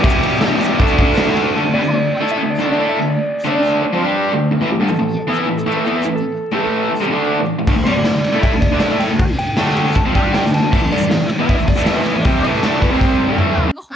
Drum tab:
CC |----------------|----------------|----------------|----------------|
RD |x-x-x-x-x-x-x-x-|----------------|----------------|----------------|
SD |----o-------oo--|----------------|----------------|----------------|
T2 |----------------|----------------|----------------|----------------|
FT |----------------|----------------|----------------|----------------|
BD |o-------o-o-----|----------------|----------------|----------------|

CC |----------------|x---------------|----------------|x---------------|
RD |----------------|--x-x-x-x-x-x-x-|x-x-x-x-x-x-x-x-|--x-x-x-x-x-x-x-|
SD |----------------|----o-------o-o-|----o-------o-o-|----o-------o-o-|
T2 |----------------|----------------|----------------|----------------|
FT |----------------|----------------|----------------|----------------|
BD |----------------|o-------o-o-----|o-------o-o-----|o-------o-o-----|

CC |----------------|
RD |x-x-x-x---------|
SD |---oo---o-------|
T2 |------------o---|
FT |--------------o-|
BD |o-----o-o-------|